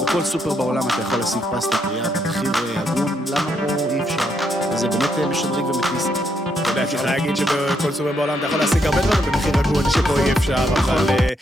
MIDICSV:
0, 0, Header, 1, 10, 480
1, 0, Start_track
1, 0, Tempo, 410959
1, 583, Time_signature, 4, 2, 24, 8
1, 13191, End_track
2, 0, Start_track
2, 0, Title_t, "Ambient pad"
2, 0, Program_c, 0, 92
2, 0, Note_on_c, 0, 67, 80
2, 0, Note_on_c, 0, 74, 82
2, 0, Note_on_c, 0, 79, 90
2, 2503, Note_off_c, 0, 79, 0
2, 2503, Note_on_c, 0, 65, 76
2, 3005, Note_on_c, 0, 72, 78
2, 3296, Note_on_c, 0, 77, 78
2, 3682, Note_off_c, 0, 67, 0
2, 3839, Note_off_c, 0, 74, 0
2, 6643, Note_on_c, 0, 79, 81
2, 6786, Note_off_c, 0, 77, 0
2, 9222, Note_off_c, 0, 72, 0
2, 9223, Note_off_c, 0, 65, 0
2, 9223, Note_off_c, 0, 79, 0
2, 10183, Note_on_c, 0, 67, 97
2, 10575, Note_on_c, 0, 74, 81
2, 13191, Note_off_c, 0, 67, 0
2, 13191, Note_off_c, 0, 74, 0
2, 13191, End_track
3, 0, Start_track
3, 0, Title_t, "Wobble bass"
3, 0, Program_c, 1, 39
3, 3222, Note_on_c, 1, 60, 89
3, 3299, Note_off_c, 1, 60, 0
3, 3343, Note_on_c, 1, 60, 80
3, 3420, Note_off_c, 1, 60, 0
3, 4063, Note_on_c, 1, 57, 94
3, 4245, Note_off_c, 1, 57, 0
3, 5142, Note_on_c, 1, 55, 95
3, 5815, Note_off_c, 1, 55, 0
3, 7063, Note_on_c, 1, 60, 88
3, 7140, Note_off_c, 1, 60, 0
3, 7183, Note_on_c, 1, 60, 78
3, 7260, Note_off_c, 1, 60, 0
3, 8623, Note_on_c, 1, 62, 91
3, 8700, Note_off_c, 1, 62, 0
3, 8743, Note_on_c, 1, 62, 78
3, 8820, Note_off_c, 1, 62, 0
3, 9103, Note_on_c, 1, 60, 88
3, 9180, Note_off_c, 1, 60, 0
3, 10903, Note_on_c, 1, 60, 91
3, 10980, Note_off_c, 1, 60, 0
3, 11022, Note_on_c, 1, 60, 82
3, 11099, Note_off_c, 1, 60, 0
3, 11743, Note_on_c, 1, 58, 96
3, 11925, Note_off_c, 1, 58, 0
3, 12823, Note_on_c, 1, 55, 96
3, 13191, Note_off_c, 1, 55, 0
3, 13191, End_track
4, 0, Start_track
4, 0, Title_t, "Synth drone"
4, 0, Program_c, 2, 95
4, 0, Note_on_c, 2, 55, 79
4, 0, Note_on_c, 2, 62, 77
4, 10169, Note_off_c, 2, 55, 0
4, 10169, Note_off_c, 2, 62, 0
4, 10183, Note_on_c, 2, 55, 80
4, 10183, Note_on_c, 2, 62, 80
4, 13191, Note_off_c, 2, 55, 0
4, 13191, Note_off_c, 2, 62, 0
4, 13191, End_track
5, 0, Start_track
5, 0, Title_t, "Acid bass"
5, 0, Program_c, 3, 38
5, 103, Note_on_c, 3, 57, 83
5, 185, Note_off_c, 3, 57, 0
5, 223, Note_on_c, 3, 55, 73
5, 337, Note_off_c, 3, 55, 0
5, 583, Note_on_c, 3, 55, 81
5, 633, Note_off_c, 3, 55, 0
5, 703, Note_on_c, 3, 53, 75
5, 785, Note_off_c, 3, 53, 0
5, 823, Note_on_c, 3, 57, 76
5, 905, Note_off_c, 3, 57, 0
5, 943, Note_on_c, 3, 55, 80
5, 1057, Note_off_c, 3, 55, 0
5, 1303, Note_on_c, 3, 55, 73
5, 1352, Note_off_c, 3, 55, 0
5, 1423, Note_on_c, 3, 53, 77
5, 1505, Note_off_c, 3, 53, 0
5, 1543, Note_on_c, 3, 57, 81
5, 1626, Note_off_c, 3, 57, 0
5, 1663, Note_on_c, 3, 55, 75
5, 1777, Note_off_c, 3, 55, 0
5, 1783, Note_on_c, 3, 55, 76
5, 1865, Note_off_c, 3, 55, 0
5, 1903, Note_on_c, 3, 67, 74
5, 1985, Note_off_c, 3, 67, 0
5, 2023, Note_on_c, 3, 57, 82
5, 2072, Note_off_c, 3, 57, 0
5, 2143, Note_on_c, 3, 55, 98
5, 2192, Note_off_c, 3, 55, 0
5, 2383, Note_on_c, 3, 53, 77
5, 2432, Note_off_c, 3, 53, 0
5, 2503, Note_on_c, 3, 53, 83
5, 2553, Note_off_c, 3, 53, 0
5, 2623, Note_on_c, 3, 52, 78
5, 2705, Note_off_c, 3, 52, 0
5, 2743, Note_on_c, 3, 55, 75
5, 2825, Note_off_c, 3, 55, 0
5, 2863, Note_on_c, 3, 55, 79
5, 2945, Note_off_c, 3, 55, 0
5, 3223, Note_on_c, 3, 53, 74
5, 3272, Note_off_c, 3, 53, 0
5, 3343, Note_on_c, 3, 52, 78
5, 3425, Note_off_c, 3, 52, 0
5, 3462, Note_on_c, 3, 55, 83
5, 3545, Note_off_c, 3, 55, 0
5, 3583, Note_on_c, 3, 55, 74
5, 3665, Note_off_c, 3, 55, 0
5, 3943, Note_on_c, 3, 53, 81
5, 3992, Note_off_c, 3, 53, 0
5, 4063, Note_on_c, 3, 52, 76
5, 4145, Note_off_c, 3, 52, 0
5, 4183, Note_on_c, 3, 55, 75
5, 4265, Note_off_c, 3, 55, 0
5, 4303, Note_on_c, 3, 55, 75
5, 4385, Note_off_c, 3, 55, 0
5, 4662, Note_on_c, 3, 53, 78
5, 4712, Note_off_c, 3, 53, 0
5, 4782, Note_on_c, 3, 52, 80
5, 4865, Note_off_c, 3, 52, 0
5, 4903, Note_on_c, 3, 55, 81
5, 4985, Note_off_c, 3, 55, 0
5, 5023, Note_on_c, 3, 55, 77
5, 5105, Note_off_c, 3, 55, 0
5, 5382, Note_on_c, 3, 53, 86
5, 5432, Note_off_c, 3, 53, 0
5, 5502, Note_on_c, 3, 52, 75
5, 5585, Note_off_c, 3, 52, 0
5, 5623, Note_on_c, 3, 55, 77
5, 5705, Note_off_c, 3, 55, 0
5, 5743, Note_on_c, 3, 55, 79
5, 5825, Note_off_c, 3, 55, 0
5, 6103, Note_on_c, 3, 53, 75
5, 6152, Note_off_c, 3, 53, 0
5, 6223, Note_on_c, 3, 52, 78
5, 6305, Note_off_c, 3, 52, 0
5, 6343, Note_on_c, 3, 55, 82
5, 6425, Note_off_c, 3, 55, 0
5, 6463, Note_on_c, 3, 55, 77
5, 6545, Note_off_c, 3, 55, 0
5, 6823, Note_on_c, 3, 53, 81
5, 6873, Note_off_c, 3, 53, 0
5, 6943, Note_on_c, 3, 52, 79
5, 7026, Note_off_c, 3, 52, 0
5, 7063, Note_on_c, 3, 55, 77
5, 7145, Note_off_c, 3, 55, 0
5, 7183, Note_on_c, 3, 55, 77
5, 7265, Note_off_c, 3, 55, 0
5, 7543, Note_on_c, 3, 53, 77
5, 7592, Note_off_c, 3, 53, 0
5, 7663, Note_on_c, 3, 52, 75
5, 7745, Note_off_c, 3, 52, 0
5, 7783, Note_on_c, 3, 55, 81
5, 7865, Note_off_c, 3, 55, 0
5, 7903, Note_on_c, 3, 55, 76
5, 7985, Note_off_c, 3, 55, 0
5, 8263, Note_on_c, 3, 53, 83
5, 8313, Note_off_c, 3, 53, 0
5, 8383, Note_on_c, 3, 52, 76
5, 8465, Note_off_c, 3, 52, 0
5, 8503, Note_on_c, 3, 55, 76
5, 8585, Note_off_c, 3, 55, 0
5, 8623, Note_on_c, 3, 55, 80
5, 8706, Note_off_c, 3, 55, 0
5, 8983, Note_on_c, 3, 53, 76
5, 9032, Note_off_c, 3, 53, 0
5, 9103, Note_on_c, 3, 52, 76
5, 9185, Note_off_c, 3, 52, 0
5, 10183, Note_on_c, 3, 55, 84
5, 10232, Note_off_c, 3, 55, 0
5, 10303, Note_on_c, 3, 53, 80
5, 10385, Note_off_c, 3, 53, 0
5, 10423, Note_on_c, 3, 57, 77
5, 10505, Note_off_c, 3, 57, 0
5, 10543, Note_on_c, 3, 57, 80
5, 10625, Note_off_c, 3, 57, 0
5, 10903, Note_on_c, 3, 55, 77
5, 10952, Note_off_c, 3, 55, 0
5, 11023, Note_on_c, 3, 53, 80
5, 11105, Note_off_c, 3, 53, 0
5, 11143, Note_on_c, 3, 57, 86
5, 11225, Note_off_c, 3, 57, 0
5, 11263, Note_on_c, 3, 57, 78
5, 11345, Note_off_c, 3, 57, 0
5, 11623, Note_on_c, 3, 55, 84
5, 11672, Note_off_c, 3, 55, 0
5, 11743, Note_on_c, 3, 53, 76
5, 11825, Note_off_c, 3, 53, 0
5, 11863, Note_on_c, 3, 57, 79
5, 11945, Note_off_c, 3, 57, 0
5, 11983, Note_on_c, 3, 57, 78
5, 12065, Note_off_c, 3, 57, 0
5, 12343, Note_on_c, 3, 55, 78
5, 12392, Note_off_c, 3, 55, 0
5, 12463, Note_on_c, 3, 53, 79
5, 12545, Note_off_c, 3, 53, 0
5, 12583, Note_on_c, 3, 57, 85
5, 12665, Note_off_c, 3, 57, 0
5, 12703, Note_on_c, 3, 57, 79
5, 12785, Note_off_c, 3, 57, 0
5, 13063, Note_on_c, 3, 55, 85
5, 13112, Note_off_c, 3, 55, 0
5, 13191, End_track
6, 0, Start_track
6, 0, Title_t, "Supersaw synth"
6, 0, Program_c, 4, 81
6, 10182, Note_on_c, 4, 67, 103
6, 10257, Note_off_c, 4, 67, 0
6, 10303, Note_on_c, 4, 55, 65
6, 10378, Note_off_c, 4, 55, 0
6, 10422, Note_on_c, 4, 67, 96
6, 10497, Note_off_c, 4, 67, 0
6, 10543, Note_on_c, 4, 55, 63
6, 10617, Note_off_c, 4, 55, 0
6, 10783, Note_on_c, 4, 70, 95
6, 10857, Note_off_c, 4, 70, 0
6, 10903, Note_on_c, 4, 55, 64
6, 10978, Note_off_c, 4, 55, 0
6, 11023, Note_on_c, 4, 55, 66
6, 11097, Note_off_c, 4, 55, 0
6, 11143, Note_on_c, 4, 70, 98
6, 11218, Note_off_c, 4, 70, 0
6, 11263, Note_on_c, 4, 55, 68
6, 11337, Note_off_c, 4, 55, 0
6, 11383, Note_on_c, 4, 55, 66
6, 11458, Note_off_c, 4, 55, 0
6, 11503, Note_on_c, 4, 70, 99
6, 11578, Note_off_c, 4, 70, 0
6, 11623, Note_on_c, 4, 55, 67
6, 11698, Note_off_c, 4, 55, 0
6, 11743, Note_on_c, 4, 55, 66
6, 11818, Note_off_c, 4, 55, 0
6, 11864, Note_on_c, 4, 55, 65
6, 11938, Note_off_c, 4, 55, 0
6, 11983, Note_on_c, 4, 67, 97
6, 12058, Note_off_c, 4, 67, 0
6, 12104, Note_on_c, 4, 55, 66
6, 12178, Note_off_c, 4, 55, 0
6, 12223, Note_on_c, 4, 55, 66
6, 12298, Note_off_c, 4, 55, 0
6, 12343, Note_on_c, 4, 55, 66
6, 12418, Note_off_c, 4, 55, 0
6, 12583, Note_on_c, 4, 55, 68
6, 12658, Note_off_c, 4, 55, 0
6, 12703, Note_on_c, 4, 65, 90
6, 12778, Note_off_c, 4, 65, 0
6, 12823, Note_on_c, 4, 55, 64
6, 12898, Note_off_c, 4, 55, 0
6, 12943, Note_on_c, 4, 67, 89
6, 13018, Note_off_c, 4, 67, 0
6, 13063, Note_on_c, 4, 55, 68
6, 13138, Note_off_c, 4, 55, 0
6, 13191, End_track
7, 0, Start_track
7, 0, Title_t, "Analog synth bass"
7, 0, Program_c, 5, 38
7, 10303, Note_on_c, 5, 31, 88
7, 10385, Note_off_c, 5, 31, 0
7, 10423, Note_on_c, 5, 31, 99
7, 10505, Note_off_c, 5, 31, 0
7, 10543, Note_on_c, 5, 31, 95
7, 10625, Note_off_c, 5, 31, 0
7, 10783, Note_on_c, 5, 31, 87
7, 10865, Note_off_c, 5, 31, 0
7, 10903, Note_on_c, 5, 31, 100
7, 10985, Note_off_c, 5, 31, 0
7, 11023, Note_on_c, 5, 31, 94
7, 11105, Note_off_c, 5, 31, 0
7, 11263, Note_on_c, 5, 31, 89
7, 11345, Note_off_c, 5, 31, 0
7, 11383, Note_on_c, 5, 31, 103
7, 11465, Note_off_c, 5, 31, 0
7, 11503, Note_on_c, 5, 31, 94
7, 11585, Note_off_c, 5, 31, 0
7, 11743, Note_on_c, 5, 31, 88
7, 11825, Note_off_c, 5, 31, 0
7, 11863, Note_on_c, 5, 31, 98
7, 11945, Note_off_c, 5, 31, 0
7, 11983, Note_on_c, 5, 31, 91
7, 12065, Note_off_c, 5, 31, 0
7, 12223, Note_on_c, 5, 31, 85
7, 12305, Note_off_c, 5, 31, 0
7, 12343, Note_on_c, 5, 31, 102
7, 12425, Note_off_c, 5, 31, 0
7, 12463, Note_on_c, 5, 31, 95
7, 12545, Note_off_c, 5, 31, 0
7, 12703, Note_on_c, 5, 43, 87
7, 12785, Note_off_c, 5, 43, 0
7, 12823, Note_on_c, 5, 43, 102
7, 12905, Note_off_c, 5, 43, 0
7, 12943, Note_on_c, 5, 43, 95
7, 13025, Note_off_c, 5, 43, 0
7, 13191, End_track
8, 0, Start_track
8, 0, Title_t, "Reverse cymbal"
8, 0, Program_c, 6, 119
8, 9223, Note_on_c, 6, 60, 77
8, 10183, Note_off_c, 6, 60, 0
8, 13191, End_track
9, 0, Start_track
9, 0, Title_t, "Sub drop"
9, 0, Program_c, 7, 103
9, 10183, Note_on_c, 7, 60, 77
9, 12103, Note_off_c, 7, 60, 0
9, 13191, End_track
10, 0, Start_track
10, 0, Title_t, "Drums"
10, 103, Note_on_c, 9, 39, 118
10, 106, Note_on_c, 9, 82, 67
10, 220, Note_off_c, 9, 39, 0
10, 223, Note_off_c, 9, 82, 0
10, 224, Note_on_c, 9, 82, 40
10, 341, Note_off_c, 9, 82, 0
10, 461, Note_on_c, 9, 82, 75
10, 578, Note_off_c, 9, 82, 0
10, 580, Note_on_c, 9, 82, 64
10, 697, Note_off_c, 9, 82, 0
10, 702, Note_on_c, 9, 82, 40
10, 819, Note_off_c, 9, 82, 0
10, 949, Note_on_c, 9, 82, 81
10, 1061, Note_off_c, 9, 82, 0
10, 1061, Note_on_c, 9, 82, 62
10, 1063, Note_on_c, 9, 39, 116
10, 1176, Note_off_c, 9, 82, 0
10, 1176, Note_on_c, 9, 82, 42
10, 1180, Note_off_c, 9, 39, 0
10, 1293, Note_off_c, 9, 82, 0
10, 1303, Note_on_c, 9, 39, 62
10, 1420, Note_off_c, 9, 39, 0
10, 1425, Note_on_c, 9, 82, 78
10, 1538, Note_off_c, 9, 82, 0
10, 1538, Note_on_c, 9, 82, 61
10, 1655, Note_off_c, 9, 82, 0
10, 1663, Note_on_c, 9, 82, 37
10, 1780, Note_off_c, 9, 82, 0
10, 1907, Note_on_c, 9, 82, 75
10, 2015, Note_off_c, 9, 82, 0
10, 2015, Note_on_c, 9, 82, 71
10, 2023, Note_on_c, 9, 39, 112
10, 2132, Note_off_c, 9, 82, 0
10, 2140, Note_off_c, 9, 39, 0
10, 2142, Note_on_c, 9, 82, 37
10, 2259, Note_off_c, 9, 82, 0
10, 2384, Note_on_c, 9, 82, 82
10, 2501, Note_off_c, 9, 82, 0
10, 2515, Note_on_c, 9, 82, 64
10, 2629, Note_off_c, 9, 82, 0
10, 2629, Note_on_c, 9, 82, 37
10, 2746, Note_off_c, 9, 82, 0
10, 2861, Note_on_c, 9, 82, 74
10, 2977, Note_off_c, 9, 82, 0
10, 2982, Note_on_c, 9, 82, 59
10, 2983, Note_on_c, 9, 39, 112
10, 3099, Note_off_c, 9, 82, 0
10, 3100, Note_off_c, 9, 39, 0
10, 3110, Note_on_c, 9, 82, 35
10, 3227, Note_off_c, 9, 82, 0
10, 3345, Note_on_c, 9, 82, 75
10, 3461, Note_off_c, 9, 82, 0
10, 3464, Note_on_c, 9, 82, 66
10, 3581, Note_off_c, 9, 82, 0
10, 3587, Note_on_c, 9, 82, 39
10, 3704, Note_off_c, 9, 82, 0
10, 3817, Note_on_c, 9, 82, 83
10, 3934, Note_off_c, 9, 82, 0
10, 3943, Note_on_c, 9, 39, 112
10, 3947, Note_on_c, 9, 82, 67
10, 4060, Note_off_c, 9, 39, 0
10, 4062, Note_off_c, 9, 82, 0
10, 4062, Note_on_c, 9, 82, 35
10, 4179, Note_off_c, 9, 82, 0
10, 4305, Note_on_c, 9, 82, 70
10, 4418, Note_off_c, 9, 82, 0
10, 4418, Note_on_c, 9, 82, 67
10, 4535, Note_off_c, 9, 82, 0
10, 4547, Note_on_c, 9, 82, 37
10, 4664, Note_off_c, 9, 82, 0
10, 4782, Note_on_c, 9, 82, 68
10, 4899, Note_off_c, 9, 82, 0
10, 4903, Note_on_c, 9, 39, 110
10, 4905, Note_on_c, 9, 82, 62
10, 5019, Note_off_c, 9, 82, 0
10, 5019, Note_on_c, 9, 82, 35
10, 5020, Note_off_c, 9, 39, 0
10, 5136, Note_off_c, 9, 82, 0
10, 5143, Note_on_c, 9, 39, 59
10, 5260, Note_off_c, 9, 39, 0
10, 5261, Note_on_c, 9, 82, 78
10, 5378, Note_off_c, 9, 82, 0
10, 5393, Note_on_c, 9, 82, 64
10, 5503, Note_off_c, 9, 82, 0
10, 5503, Note_on_c, 9, 82, 36
10, 5620, Note_off_c, 9, 82, 0
10, 5744, Note_on_c, 9, 82, 72
10, 5858, Note_off_c, 9, 82, 0
10, 5858, Note_on_c, 9, 82, 59
10, 5863, Note_on_c, 9, 39, 113
10, 5974, Note_off_c, 9, 82, 0
10, 5980, Note_off_c, 9, 39, 0
10, 5983, Note_on_c, 9, 82, 40
10, 6100, Note_off_c, 9, 82, 0
10, 6235, Note_on_c, 9, 82, 70
10, 6341, Note_off_c, 9, 82, 0
10, 6341, Note_on_c, 9, 82, 55
10, 6458, Note_off_c, 9, 82, 0
10, 6458, Note_on_c, 9, 82, 38
10, 6575, Note_off_c, 9, 82, 0
10, 6696, Note_on_c, 9, 82, 74
10, 6813, Note_off_c, 9, 82, 0
10, 6822, Note_on_c, 9, 82, 65
10, 6823, Note_on_c, 9, 39, 112
10, 6939, Note_off_c, 9, 82, 0
10, 6940, Note_off_c, 9, 39, 0
10, 6943, Note_on_c, 9, 82, 36
10, 7060, Note_off_c, 9, 82, 0
10, 7182, Note_on_c, 9, 82, 81
10, 7299, Note_off_c, 9, 82, 0
10, 7300, Note_on_c, 9, 82, 62
10, 7417, Note_off_c, 9, 82, 0
10, 7426, Note_on_c, 9, 82, 36
10, 7543, Note_off_c, 9, 82, 0
10, 7662, Note_on_c, 9, 82, 66
10, 7779, Note_off_c, 9, 82, 0
10, 7781, Note_on_c, 9, 82, 66
10, 7783, Note_on_c, 9, 39, 116
10, 7897, Note_off_c, 9, 82, 0
10, 7900, Note_off_c, 9, 39, 0
10, 7903, Note_on_c, 9, 82, 33
10, 8020, Note_off_c, 9, 82, 0
10, 8143, Note_on_c, 9, 82, 79
10, 8260, Note_off_c, 9, 82, 0
10, 8261, Note_on_c, 9, 82, 62
10, 8378, Note_off_c, 9, 82, 0
10, 8390, Note_on_c, 9, 82, 34
10, 8507, Note_off_c, 9, 82, 0
10, 8629, Note_on_c, 9, 82, 67
10, 8743, Note_on_c, 9, 39, 115
10, 8744, Note_off_c, 9, 82, 0
10, 8744, Note_on_c, 9, 82, 62
10, 8860, Note_off_c, 9, 39, 0
10, 8861, Note_off_c, 9, 82, 0
10, 8865, Note_on_c, 9, 82, 34
10, 8982, Note_off_c, 9, 82, 0
10, 8983, Note_on_c, 9, 39, 61
10, 9100, Note_off_c, 9, 39, 0
10, 9105, Note_on_c, 9, 82, 83
10, 9222, Note_off_c, 9, 82, 0
10, 9943, Note_on_c, 9, 38, 60
10, 10060, Note_off_c, 9, 38, 0
10, 10063, Note_on_c, 9, 38, 71
10, 10180, Note_off_c, 9, 38, 0
10, 10183, Note_on_c, 9, 36, 116
10, 10183, Note_on_c, 9, 42, 70
10, 10183, Note_on_c, 9, 49, 101
10, 10300, Note_off_c, 9, 36, 0
10, 10300, Note_off_c, 9, 42, 0
10, 10300, Note_off_c, 9, 49, 0
10, 10303, Note_on_c, 9, 42, 68
10, 10420, Note_off_c, 9, 42, 0
10, 10423, Note_on_c, 9, 46, 105
10, 10423, Note_on_c, 9, 76, 38
10, 10540, Note_off_c, 9, 46, 0
10, 10540, Note_off_c, 9, 76, 0
10, 10543, Note_on_c, 9, 42, 69
10, 10660, Note_off_c, 9, 42, 0
10, 10663, Note_on_c, 9, 36, 121
10, 10663, Note_on_c, 9, 39, 127
10, 10663, Note_on_c, 9, 42, 69
10, 10779, Note_off_c, 9, 36, 0
10, 10780, Note_off_c, 9, 39, 0
10, 10780, Note_off_c, 9, 42, 0
10, 10783, Note_on_c, 9, 42, 67
10, 10900, Note_off_c, 9, 42, 0
10, 10903, Note_on_c, 9, 46, 96
10, 10903, Note_on_c, 9, 76, 78
10, 11020, Note_off_c, 9, 46, 0
10, 11020, Note_off_c, 9, 76, 0
10, 11023, Note_on_c, 9, 42, 73
10, 11140, Note_off_c, 9, 42, 0
10, 11143, Note_on_c, 9, 36, 120
10, 11143, Note_on_c, 9, 42, 69
10, 11260, Note_off_c, 9, 36, 0
10, 11260, Note_off_c, 9, 42, 0
10, 11263, Note_on_c, 9, 42, 71
10, 11263, Note_on_c, 9, 76, 39
10, 11380, Note_off_c, 9, 42, 0
10, 11380, Note_off_c, 9, 76, 0
10, 11383, Note_on_c, 9, 46, 110
10, 11500, Note_off_c, 9, 46, 0
10, 11503, Note_on_c, 9, 42, 67
10, 11620, Note_off_c, 9, 42, 0
10, 11623, Note_on_c, 9, 36, 116
10, 11623, Note_on_c, 9, 39, 124
10, 11623, Note_on_c, 9, 42, 69
10, 11740, Note_off_c, 9, 36, 0
10, 11740, Note_off_c, 9, 39, 0
10, 11740, Note_off_c, 9, 42, 0
10, 11743, Note_on_c, 9, 42, 70
10, 11743, Note_on_c, 9, 76, 76
10, 11860, Note_off_c, 9, 42, 0
10, 11860, Note_off_c, 9, 76, 0
10, 11863, Note_on_c, 9, 46, 92
10, 11980, Note_off_c, 9, 46, 0
10, 11983, Note_on_c, 9, 42, 69
10, 12100, Note_off_c, 9, 42, 0
10, 12103, Note_on_c, 9, 36, 124
10, 12103, Note_on_c, 9, 42, 68
10, 12103, Note_on_c, 9, 76, 38
10, 12220, Note_off_c, 9, 36, 0
10, 12220, Note_off_c, 9, 42, 0
10, 12220, Note_off_c, 9, 76, 0
10, 12223, Note_on_c, 9, 42, 67
10, 12340, Note_off_c, 9, 42, 0
10, 12343, Note_on_c, 9, 46, 113
10, 12460, Note_off_c, 9, 46, 0
10, 12463, Note_on_c, 9, 42, 67
10, 12580, Note_off_c, 9, 42, 0
10, 12583, Note_on_c, 9, 36, 127
10, 12583, Note_on_c, 9, 39, 127
10, 12583, Note_on_c, 9, 42, 69
10, 12583, Note_on_c, 9, 76, 78
10, 12700, Note_off_c, 9, 36, 0
10, 12700, Note_off_c, 9, 39, 0
10, 12700, Note_off_c, 9, 42, 0
10, 12700, Note_off_c, 9, 76, 0
10, 12703, Note_on_c, 9, 42, 66
10, 12820, Note_off_c, 9, 42, 0
10, 12823, Note_on_c, 9, 39, 67
10, 12823, Note_on_c, 9, 46, 100
10, 12940, Note_off_c, 9, 39, 0
10, 12940, Note_off_c, 9, 46, 0
10, 12943, Note_on_c, 9, 42, 69
10, 12943, Note_on_c, 9, 76, 38
10, 13060, Note_off_c, 9, 42, 0
10, 13060, Note_off_c, 9, 76, 0
10, 13063, Note_on_c, 9, 36, 126
10, 13063, Note_on_c, 9, 42, 70
10, 13180, Note_off_c, 9, 36, 0
10, 13180, Note_off_c, 9, 42, 0
10, 13191, End_track
0, 0, End_of_file